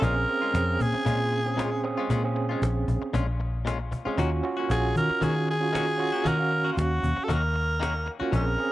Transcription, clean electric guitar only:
0.02 0.16 A#2 medium
0.02 0.16 G#3 medium
0.02 0.15 C#4 medium
0.02 0.15 F4 medium
0.16 muted clean electric guitar stroke soft
0.28 muted clean electric guitar stroke soft
0.42 0.53 G#3 soft
0.42 0.54 C#4 soft
0.42 0.54 F4 soft
0.94 muted clean electric guitar stroke soft
1.06 1.20 A#2 medium
1.06 1.20 G#3 medium
1.06 1.19 C#4 medium
1.06 1.19 F4 medium
1.20 muted clean electric guitar stroke soft
1.32 muted clean electric guitar stroke soft
1.57 1.72 A#2 medium
1.57 1.72 G#3 medium
1.57 1.71 C#4 medium
1.57 1.70 F4 medium
1.71 muted clean electric guitar stroke soft
1.84 muted clean electric guitar stroke soft
1.98 2.09 G#3 soft
1.98 2.10 C#4 soft
1.98 2.10 F4 medium
2.10 2.24 A#2 medium
2.10 2.24 G#3 medium
2.10 2.23 C#4 medium
2.10 2.23 F4 medium
2.24 muted clean electric guitar stroke soft
2.36 muted clean electric guitar stroke soft
2.49 2.61 G#3 soft
2.49 2.62 C#4 medium
2.49 2.62 F4 medium
2.62 muted clean electric guitar stroke soft
3.02 muted clean electric guitar stroke soft
3.13 3.28 A#2 medium
3.13 3.28 G#3 medium
3.13 3.27 C#4 medium
3.13 3.26 F4 medium
3.27 muted clean electric guitar stroke soft
3.40 muted clean electric guitar stroke soft
3.65 3.79 A#2 medium
3.65 3.79 G#3 medium
3.65 3.79 C#4 medium
3.65 3.78 F4 medium
3.79 muted clean electric guitar stroke soft
3.91 muted clean electric guitar stroke soft
4.05 4.17 G#3 soft
4.05 4.18 C#4 soft
4.05 4.18 F4 soft
4.18 4.32 D#3 medium
4.18 4.32 A#3 medium
4.18 4.31 C#4 medium
4.18 4.30 F#4 medium
4.31 muted clean electric guitar stroke soft
4.44 muted clean electric guitar stroke soft
4.57 4.69 A#3 soft
4.57 4.70 C#4 soft
4.57 4.70 F#4 medium
4.70 muted clean electric guitar stroke soft
5.10 muted clean electric guitar stroke soft
5.21 5.35 D#3 medium
5.21 5.35 A#3 medium
5.21 5.35 C#4 medium
5.21 5.34 F#4 medium
5.35 muted clean electric guitar stroke soft
5.47 muted clean electric guitar stroke soft
5.73 5.87 D#3 medium
5.73 5.87 A#3 medium
5.73 5.86 C#4 medium
5.73 5.85 F#4 medium
5.87 muted clean electric guitar stroke soft
5.99 muted clean electric guitar stroke soft
6.12 6.24 A#3 soft
6.12 6.25 C#4 soft
6.12 6.25 F#4 soft
6.24 6.39 D#3 medium
6.24 6.39 A#3 medium
6.24 6.38 C#4 medium
6.24 6.37 F#4 medium
6.38 muted clean electric guitar stroke soft
6.51 muted clean electric guitar stroke soft
6.64 6.76 A#3 soft
6.64 6.77 C#4 soft
6.64 6.77 F#4 medium
6.77 muted clean electric guitar stroke soft
7.17 muted clean electric guitar stroke soft
7.29 7.43 D#3 medium
7.29 7.43 A#3 medium
7.29 7.42 C#4 medium
7.29 7.42 F#4 medium
7.43 muted clean electric guitar stroke soft
7.54 muted clean electric guitar stroke soft
7.80 7.95 D#3 medium
7.80 7.95 A#3 medium
7.80 7.94 C#4 medium
7.80 7.93 F#4 medium
7.94 muted clean electric guitar stroke soft
8.06 muted clean electric guitar stroke soft
8.20 8.32 A#3 soft
8.20 8.32 C#4 soft
8.20 8.33 F#4 soft
8.32 8.46 A#2 medium
8.32 8.46 F3 medium
8.32 8.45 G#3 medium
8.32 8.45 C#4 medium
8.46 muted clean electric guitar stroke soft
8.58 muted clean electric guitar stroke soft

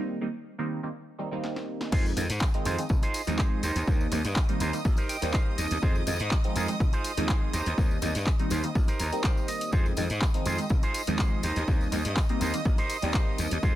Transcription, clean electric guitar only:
1.92 2.05 D#4 loud
1.92 2.05 F4 medium
1.92 2.05 G#4 loud
1.92 2.05 C5 loud
2.17 muted clean electric guitar stroke medium
2.29 muted clean electric guitar stroke soft
2.65 2.78 D#4 medium
2.65 2.78 F4 medium
2.65 2.78 G#4 medium
2.65 2.79 C5 loud
2.90 muted clean electric guitar stroke soft
3.02 3.21 D#4 loud
3.02 3.21 F4 loud
3.02 3.21 G#4 loud
3.02 3.21 C5 loud
3.38 3.62 D#4 medium
3.38 3.63 F4 medium
3.38 3.63 G#4 medium
3.38 3.63 C5 medium
3.63 4.03 D#4 medium
3.63 4.03 G4 medium
3.63 4.03 A#4 medium
3.63 4.03 C5 medium
4.12 muted clean electric guitar stroke medium
4.25 muted clean electric guitar stroke soft
4.60 4.73 D#4 medium
4.60 4.74 G4 medium
4.60 4.74 A#4 medium
4.60 4.74 C5 medium
4.85 muted clean electric guitar stroke soft
4.97 5.16 D#4 loud
4.97 5.16 G4 medium
4.97 5.16 A#4 loud
4.97 5.16 C5 loud
5.09 5.32 G5 medium
5.33 5.58 D#4 medium
5.33 5.58 G4 medium
5.33 5.58 A#4 medium
5.33 5.58 C5 loud
5.33 5.56 F5 medium
5.58 5.81 D#5 medium
5.82 5.95 D#4 loud
5.82 5.95 F4 medium
5.82 5.95 G#4 loud
5.82 5.95 C5 loud
6.07 muted clean electric guitar stroke medium
6.19 muted clean electric guitar stroke soft
6.56 6.68 D#4 medium
6.56 6.69 F4 medium
6.56 6.69 G#4 medium
6.56 6.69 A#4 loud
6.80 muted clean electric guitar stroke soft
6.93 7.11 D#4 loud
6.93 7.11 F4 loud
6.93 7.11 G#4 loud
6.93 7.11 C5 loud
7.29 7.52 D#4 medium
7.29 7.53 F4 medium
7.29 7.53 G#4 medium
7.29 7.53 C5 medium
7.53 7.93 D#4 medium
7.53 7.93 G4 medium
7.53 7.93 A#4 medium
7.53 7.93 C5 loud
8.02 muted clean electric guitar stroke medium
8.15 muted clean electric guitar stroke soft
8.51 8.63 D#4 medium
8.51 8.64 G4 medium
8.51 8.64 A#4 medium
8.51 8.64 C5 loud
8.75 muted clean electric guitar stroke soft
8.87 9.06 D#4 loud
8.87 9.06 G4 medium
8.87 9.06 A#4 loud
8.87 9.06 C5 loud
8.99 9.22 A#5 medium
9.23 9.48 D#4 medium
9.23 9.48 G4 medium
9.23 9.49 A#4 medium
9.23 9.49 C5 loud
9.23 9.47 G5 medium
9.48 9.71 D#5 medium
9.72 9.85 D#4 loud
9.72 9.86 F4 medium
9.72 9.86 G#4 loud
9.72 9.86 C5 loud
9.97 muted clean electric guitar stroke medium
10.10 muted clean electric guitar stroke soft
10.46 10.59 D#4 medium
10.46 10.59 F4 medium
10.46 10.59 G#4 medium
10.46 10.59 C5 loud
10.70 muted clean electric guitar stroke soft
10.83 11.01 D#4 loud
10.83 11.01 F4 loud
10.83 11.01 G#4 loud
10.83 11.01 C5 loud
11.18 11.42 D#4 medium
11.18 11.43 F4 medium
11.18 11.43 G#4 medium
11.18 11.42 C5 medium
11.43 11.83 D#4 medium
11.43 11.83 G4 medium
11.43 11.83 A#4 medium
11.43 11.83 C5 medium
11.92 muted clean electric guitar stroke medium
12.05 muted clean electric guitar stroke soft
12.40 12.54 D#4 medium
12.40 12.54 G4 medium
12.40 12.54 A#4 medium
12.40 12.54 C5 medium
12.65 muted clean electric guitar stroke soft
12.78 12.96 D#4 loud
12.78 12.96 G4 loud
12.78 12.96 A#4 loud
12.78 12.96 C5 loud
13.14 13.38 D#4 medium
13.14 13.38 G4 medium
13.14 13.39 A#4 medium
13.14 13.39 C5 loud
13.63 13.75 D#4 loud
13.63 13.75 F4 loud
13.63 13.75 G#4 medium
13.63 13.75 C5 loud

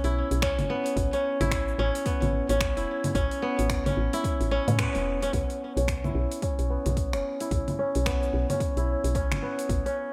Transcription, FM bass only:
0.04 0.23 B1 medium
0.31 0.60 B1 medium
0.58 0.67 F#1 medium
0.97 1.09 A1 loud
1.41 1.74 A1 medium
1.79 1.91 A1 medium
2.22 2.41 A1 medium
2.49 2.78 A1 medium
2.77 2.85 E1 loud
3.15 3.27 A1 loud
3.59 3.93 A1 medium
3.97 4.09 A1 medium
4.41 4.60 A1 medium
4.68 4.87 A2 loud
4.95 5.29 E1 medium
5.33 5.46 B1 medium
5.77 6.11 B1 loud
6.15 6.27 B1 medium
6.59 6.78 B1 medium
6.86 7.15 B1 medium
7.13 7.21 F#1 medium
7.51 7.64 B1 loud
7.96 8.29 B1 medium
8.33 8.46 B1 medium
8.77 8.96 B1 medium
9.04 9.33 B1 medium
9.31 9.40 F#1 medium
9.69 9.82 A1 loud

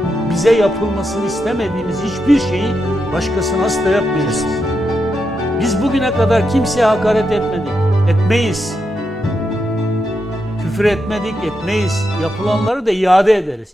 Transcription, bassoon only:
0.04 1.56 G3 medium
1.57 3.07 F#3 medium
3.11 4.60 A3 medium
4.63 5.96 A3 medium
6.13 7.63 A3 medium
7.66 8.40 B3 medium
8.44 9.26 B3 medium
9.24 10.58 A3 soft
10.84 11.58 D3 soft
11.61 12.68 E3 soft

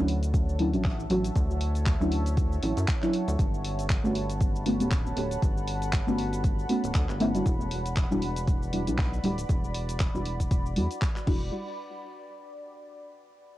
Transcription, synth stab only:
0.00 0.56 F#3 medium
0.00 0.57 C#4 medium
0.00 0.57 D4 medium
0.00 0.57 E4 medium
0.59 0.70 F#3 medium
0.59 0.70 C#4 medium
0.59 0.70 D4 medium
0.59 0.70 E4 medium
0.73 0.98 F#3 medium
0.73 0.98 C#4 medium
0.73 0.98 D4 medium
0.73 0.98 F#4 medium
1.09 1.97 F#3 medium
1.09 1.97 C#4 medium
1.09 1.98 D4 medium
1.09 1.98 F#4 medium
2.00 2.60 F#3 medium
2.00 2.60 C#4 medium
2.00 2.60 D4 medium
2.00 2.61 E4 medium
2.62 2.99 F#3 medium
2.62 2.99 C#4 medium
2.62 2.99 D4 medium
2.62 2.99 E4 medium
3.02 3.38 F#3 medium
3.02 3.38 C#4 medium
3.02 3.38 D4 medium
3.02 3.38 E4 loud
4.03 4.63 A3 medium
4.03 4.63 B3 medium
4.03 4.64 C#4 medium
4.03 4.64 F#4 medium
4.66 4.77 A3 medium
4.66 4.77 B3 medium
4.66 4.77 C#4 medium
4.66 4.77 F#4 medium
4.80 5.05 A3 medium
4.80 5.05 B3 medium
4.80 5.05 C#4 medium
4.80 5.05 G4 medium
5.16 6.04 A3 medium
5.16 6.04 B3 medium
5.16 6.04 C#4 medium
5.16 6.05 G4 medium
6.07 6.66 A3 medium
6.07 6.67 B3 medium
6.07 6.67 C#4 medium
6.07 6.67 F#4 medium
6.69 6.94 A3 medium
6.69 6.94 B3 medium
6.69 6.94 C#4 medium
6.69 6.94 F#4 medium
7.20 7.31 A3 loud
7.20 7.31 B3 medium
7.20 7.31 C#4 medium
7.20 7.32 E4 loud
7.35 7.59 G3 medium
7.35 7.59 D4 medium
7.35 7.59 E4 medium
7.35 7.60 F#4 loud
8.10 8.70 G3 medium
8.10 8.70 D4 medium
8.10 8.71 E4 medium
8.10 8.71 F#4 medium
8.73 8.84 G3 medium
8.73 8.84 D4 medium
8.73 8.84 E4 medium
8.73 8.84 F#4 medium
8.87 9.12 G3 medium
8.87 9.12 D4 medium
8.87 9.12 E4 medium
8.87 9.12 G4 medium
9.23 10.11 G3 medium
9.23 10.11 D4 medium
9.23 10.11 E4 medium
9.23 10.11 G4 medium
10.14 10.73 G3 medium
10.14 10.74 D4 medium
10.14 10.74 E4 medium
10.14 10.74 F#4 medium
10.76 11.01 G3 medium
10.76 11.01 D4 medium
10.76 11.01 E4 medium
10.76 11.01 F#4 medium
11.26 11.46 G3 medium
11.26 11.47 D4 medium
11.26 11.47 E4 medium
11.26 11.47 F#4 loud

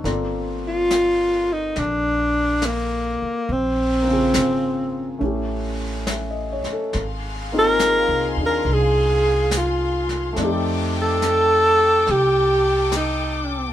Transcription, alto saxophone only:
0.68 1.54 F4 medium
1.53 1.80 D#4 medium
1.78 2.67 D4 medium
2.66 3.54 A#3 medium
3.52 5.22 C4 medium
7.59 8.38 A#4 loud
8.46 8.75 A#4 medium
8.73 9.59 G#4 medium
9.58 10.41 F4 medium
11.02 12.12 A4 loud
12.11 12.94 G4 medium
12.97 13.73 D#4 medium

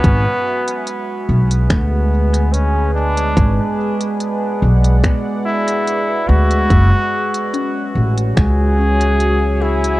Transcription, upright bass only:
0.04 0.23 G#1 loud
1.29 1.66 B1 medium
1.70 3.33 D2 medium
3.37 3.56 G#1 loud
4.62 4.99 B1 medium
6.29 6.66 D2 loud
6.70 6.90 F#1 medium
7.95 8.32 A1 medium
8.37 10.00 C#2 loud

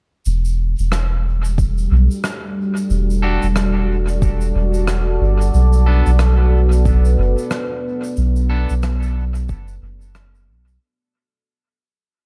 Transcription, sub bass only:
0.26 0.75 E1 loud
0.79 1.89 E1 medium
1.91 2.08 B1 medium
2.90 3.39 E1 loud
3.43 4.52 E1 medium
4.55 5.18 E1 medium
5.21 5.51 G1 medium
5.54 6.03 B1 loud
6.06 7.16 B1 medium
7.18 7.36 F#1 medium
8.17 8.66 B1 loud
8.70 9.49 B1 medium
9.49 9.79 F#1 medium
9.82 10.50 F#1 medium
10.48 10.78 B1 medium

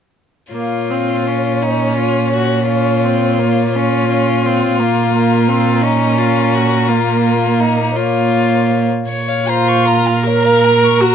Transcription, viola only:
0.52 0.92 A#3 soft
0.90 1.28 C4 soft
1.27 2.69 C#4 soft
2.69 3.06 C#4 soft
3.05 3.41 C4 soft
3.39 3.77 A#3 soft
3.75 4.09 C#4 soft
4.10 4.47 C#4 soft
4.46 4.81 C4 soft
4.79 5.13 A#3 soft
5.14 5.50 A#3 soft
5.48 5.84 C4 soft
5.82 6.90 C#4 soft
6.89 7.95 A#3 soft
7.96 8.86 A#3 soft
9.48 10.22 F4 soft
10.27 11.03 A#4 medium
11.01 11.15 F#4 soft

